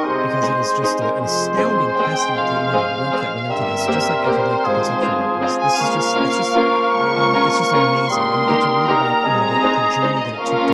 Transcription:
Already playing: violin section D#5
0.03 double bass section C2, cello section C3, bassoon G#3, clarinet C4, cor anglais C5, flute C6
0.42 viola section G#3 D#4, violin section G#4 C5
0.82 viola section G#3 D#4, violin section G#4 C5
1.02 violin section A#4
1.19 double bass section F1, cello section F2, bassoon G#3, clarinet C4, violin section C5, cor anglais C5, flute C6
1.58 viola section G#3 C4, violin section G#4 C5
1.98 viola section G#3 C4, violin section G#4 C5 G5
2.35 double bass section F1, cello section F2, violin section F5
2.73 viola section G#3 C4, violin section G#4 C5
3.12 viola section G#3 C4, violin section G#4 C5
3.49 double bass section G1, cello section G2, bassoon G3, clarinet C4, cor anglais A#4, violin section E5, flute C6
3.87 viola section A#3 C4, violin section G4 C5
4.26 viola section A#3 C4, violin section G4 C5
4.64 double bass section G#1, cello section G#2, bassoon F3, cor anglais G#4
5.02 viola section G#3 C4, violin section F4 C5
5.41 viola section G#3 C4, violin section F4 C5
5.61 violin section G#5
5.77 cello section C#2, double bass section C#2, bassoon F3, clarinet A#3, cor anglais A#4, violin section F5, flute C#6
6.15 viola section A#3 C#4, violin section F4 A#4
6.55 viola section A#3 C#4, violin section F4 A#4
6.95 cello section C#2, double bass section C#2, violin section C#6
7.33 viola section A#3 C#4, violin section F4 A#4
7.73 viola section A#3 C#4, violin section F4 A#4
8.10 double bass section C#2, cello section C#2, bassoon G3, clarinet A#3, cor anglais A#4, violin section C6, flute D#6
8.47 viola section A#3 D#4, violin section G4 A#4
8.87 viola section A#3 D#4, violin section G4 A#4 A#5
9.24 double bass section C2, cello section C2, bassoon G#3, clarinet C4, cor anglais G#4
9.62 viola section G#3 D#4, violin section G#4 C5
10.02 viola section G#3 D#4, violin section G#4 C5
10.22 violin section D#5
10.39 double bass section C#2, cello section C#2, bassoon F3, viola section A#3 C#4, clarinet C#4, violin section F4 A#4 F5, cor anglais A#4, flute C#6

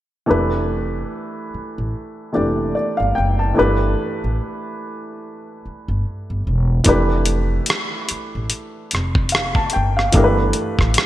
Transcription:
0.26 upright piano E3 A3 D4 G4
0.30 upright bass F1, upright piano B4
1.54 muted upright bass stroke
1.78 upright bass A1
2.33 upright bass F1, upright piano E3 A3 D4 G4 D5
2.75 upright piano D5
2.97 upright bass G1, upright piano F5
3.15 upright bass F#1, upright piano G5
3.39 upright piano A5
3.54 upright piano E3 A3 D4 G4
3.59 upright bass G1, upright piano B4
4.24 upright bass A1
5.66 muted upright bass stroke
5.88 upright bass G1
6.30 upright bass G1
6.47 upright bass E1
6.84 upright bass F1, upright piano E3 A3 D4 G4, kick, closed hi-hat
6.89 upright piano B4
7.25 closed hi-hat
7.66 cross-stick, closed hi-hat
8.09 muted upright bass stroke, closed hi-hat
8.35 upright bass A1
8.50 closed hi-hat
8.91 upright bass F1, cross-stick, closed hi-hat
9.15 kick
9.29 upright piano F5, closed hi-hat
9.35 cross-stick
9.55 upright piano A5, kick
9.70 upright piano G5, closed hi-hat
9.76 upright bass G1
9.97 upright piano F5, cross-stick
10.12 upright bass G1, upright piano E3 A3 D4 G4, kick, closed hi-hat
10.17 upright piano A#4
10.24 upright piano B4
10.53 closed hi-hat
10.79 upright bass A1, kick, cross-stick
10.94 cross-stick, closed hi-hat

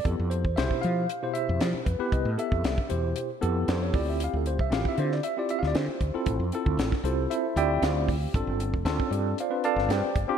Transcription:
0.05 fretless electric bass F2, tine electric piano B3 E4 G4 A4, kick, closed hi-hat
0.19 fretless electric bass F2
0.30 tine electric piano C5, closed hi-hat
0.45 fretless electric bass E2, kick
0.56 fretless electric bass C2, tine electric piano B2 E4 G4 C5 E5, snare, closed hi-hat
0.71 kick
0.82 fretless electric bass F3, tine electric piano F5, closed hi-hat
1.09 closed hi-hat
1.23 tine electric piano B2 E4 G4 C5
1.34 tine electric piano E5, closed hi-hat
1.49 fretless electric bass F2
1.60 fretless electric bass F3, snare, closed hi-hat
1.74 muted fretless electric bass stroke
1.85 fretless electric bass F2, tine electric piano B4, kick, closed hi-hat
1.99 tine electric piano B3 E4 G4 B4, muted fretless electric bass stroke
2.12 fretless electric bass C2, tine electric piano D#5, kick, closed hi-hat
2.25 fretless electric bass A2
2.37 tine electric piano B3 E4 G4 A4 E5, closed hi-hat
2.52 fretless electric bass F2, kick
2.64 fretless electric bass C2, snare, closed hi-hat
2.78 muted fretless electric bass stroke, kick
2.89 fretless electric bass E2, tine electric piano B2 E4 G4 C5, closed hi-hat
3.16 closed hi-hat
3.41 fretless electric bass F2, tine electric piano B3 E4 G4 A4, closed hi-hat
3.68 fretless electric bass F2, tine electric piano C5, snare, closed hi-hat
3.83 tine electric piano C#5
3.93 fretless electric bass D2, tine electric piano C4 E4 F4 G4 D5, kick, open hi-hat
4.09 tine electric piano E5
4.20 tine electric piano F5, closed hi-hat
4.33 fretless electric bass D2, tine electric piano A4
4.46 tine electric piano C5, closed hi-hat
4.59 fretless electric bass C2, tine electric piano E5, kick
4.71 fretless electric bass A1, tine electric piano C4 E4 F4 G4 F5, snare, closed hi-hat
4.85 tine electric piano E5, muted fretless electric bass stroke, kick
4.98 fretless electric bass D3, tine electric piano C5, closed hi-hat
5.12 tine electric piano D5, snare
5.23 tine electric piano E5, closed hi-hat
5.37 tine electric piano C4 E4 F4 G4 D5
5.49 tine electric piano E5, closed hi-hat
5.59 fretless electric bass D2, tine electric piano F5
5.63 tine electric piano D5, snare
5.75 fretless electric bass D3, tine electric piano C5, snare, closed hi-hat
5.88 muted fretless electric bass stroke
6.01 fretless electric bass D2, kick, closed hi-hat
6.14 tine electric piano C4 E4 F4 A4
6.26 fretless electric bass A1, kick, closed hi-hat
6.40 fretless electric bass F2
6.52 tine electric piano C4 E4 F4 A4, closed hi-hat
6.66 fretless electric bass D2, kick
6.77 fretless electric bass A1, snare, closed hi-hat
6.92 kick, snare
7.03 fretless electric bass C2, tine electric piano C4 E4 F4 G4 A4 C5, closed hi-hat
7.30 tine electric piano E4 A4 C5 E5, closed hi-hat
7.56 fretless electric bass D2, tine electric piano C4 E4 F4 G4 D5 E5 G5, closed hi-hat
7.82 fretless electric bass D2, tine electric piano F4 C5 D5 F5, snare, closed hi-hat
8.08 kick, open hi-hat
8.34 fretless electric bass G1, tine electric piano C4 D4 F4 A4, kick, closed hi-hat
8.47 fretless electric bass G1
8.60 closed hi-hat
8.74 fretless electric bass F1, kick
8.85 fretless electric bass D2, tine electric piano C4 D4 F4 A4, snare, closed hi-hat
9.00 kick
9.06 tine electric piano C#5
9.11 fretless electric bass G2, tine electric piano D4 G4 A4 D5, closed hi-hat
9.38 tine electric piano F4 C5 D5 F5, closed hi-hat
9.50 tine electric piano C4 D4 F4 B4
9.64 tine electric piano A4 D5 F5 A5, closed hi-hat
9.76 fretless electric bass G1, snare
9.89 fretless electric bass G2, tine electric piano G4 C5 D5 G5, snare, closed hi-hat
10.03 muted fretless electric bass stroke
10.16 fretless electric bass G1, kick, closed hi-hat
10.28 tine electric piano C4 D4 F4 G4, muted fretless electric bass stroke

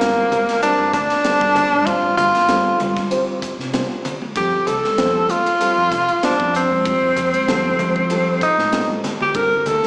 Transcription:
Already playing: tenor saxophone A#3
0.00 fingered electric bass G2, grand piano G3 C4 F4 C5, snare, hi-hat pedal, ride
0.32 hi-hat pedal, ride, high conga, low conga
0.49 snare, ride
0.62 grand piano G3 C4 F4 A#4, tenor saxophone D4, hi-hat pedal, ride
0.79 fingered electric bass G2
0.93 fingered electric bass D2, tenor saxophone D4, kick, snare, hi-hat pedal, ride
1.10 snare, ride
1.24 grand piano G3 C4 F4 A4, muted fingered electric bass stroke, snare, hi-hat pedal, ride
1.41 fingered electric bass G2, kick
1.55 hi-hat pedal, ride, low conga
1.72 fingered electric bass G2, high conga
1.86 grand piano G3 C4 F4 C5, tenor saxophone F4, kick, hi-hat pedal, ride
2.03 fingered electric bass G2
2.17 fingered electric bass G2, tenor saxophone F4, hi-hat pedal, ride, low conga
2.35 snare, ride, high conga
2.48 fingered electric bass G2, grand piano G3 C4 F4 A4, snare, hi-hat pedal, ride
2.80 fingered electric bass G3, hi-hat pedal, ride, high conga, low conga
2.97 kick, snare
3.10 grand piano G3 C4 F4 C5, hi-hat pedal, ride
3.42 kick, hi-hat pedal, ride
3.59 fingered electric bass C3, snare
3.72 grand piano G3 C4 F4 C5, snare, hi-hat pedal, ride
4.05 hi-hat pedal, ride, low conga
4.22 high conga
4.36 fingered electric bass F2, grand piano G3 C4 F4 A4, tenor saxophone G4, kick, hi-hat pedal, ride
4.67 fingered electric bass C2, tenor saxophone A4, hi-hat pedal, ride, low conga
4.84 snare, high conga
4.97 fingered electric bass F2, grand piano G3 C4 F4 C5, snare, hi-hat pedal, ride
5.29 tenor saxophone F4, hi-hat pedal, ride, high conga
5.46 ride
5.59 grand piano G3 C4 F4 A4, hi-hat pedal, ride
5.77 fingered electric bass F2
5.92 fingered electric bass C2, kick, snare, hi-hat pedal, ride
6.08 ride
6.22 grand piano G3 C4 F4 C5, tenor saxophone D4, muted fingered electric bass stroke, snare, hi-hat pedal, ride
6.39 fingered electric bass F2, kick
6.54 tenor saxophone C4, hi-hat pedal, ride
6.70 fingered electric bass F2, high conga
6.85 grand piano G3 C4 F4 C5, kick, hi-hat pedal, ride
7.01 fingered electric bass F2
7.16 fingered electric bass F2, hi-hat pedal, ride, low conga
7.33 ride, high conga
7.47 fingered electric bass F2, grand piano G3 C4 F4 A4, snare, hi-hat pedal, ride, low conga
7.79 fingered electric bass F3, hi-hat pedal, ride, high conga, low conga
7.96 kick
8.10 grand piano G3 C4 F4 A4, hi-hat pedal, ride
8.41 tenor saxophone D#4, kick, hi-hat pedal, ride
8.58 fingered electric bass A2, snare, high conga
8.72 grand piano G3 C4 F4 A4, snare, hi-hat pedal, ride, high conga
8.90 high conga
9.04 snare, hi-hat pedal, ride, low conga
9.21 tenor saxophone G4, low conga
9.34 fingered electric bass G2, grand piano G3 C4 F4 A4, tenor saxophone A#4, kick, hi-hat pedal, ride
9.57 tenor saxophone A#4
9.66 fingered electric bass D2, tenor saxophone A4, hi-hat pedal, ride, low conga
9.83 snare

